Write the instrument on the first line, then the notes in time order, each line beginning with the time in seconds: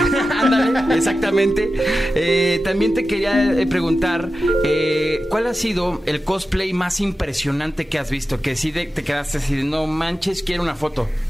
celesta
Already playing: D4 A#4
0.00 F4 F6
0.42 C4 E6
0.87 E4
1.32 G4
1.79 C5
2.28 G4
2.80 E4
3.33 C4
3.89 E4
4.42 F4
4.48 A4 F6
4.54 C5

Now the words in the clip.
Ándale, exactamente. Eh, también te quería eh, preguntar, eh, ¿cuál ha sido el cosplay más impresionante que has visto? Que sí de- te quedaste así, no manches, quiero una foto.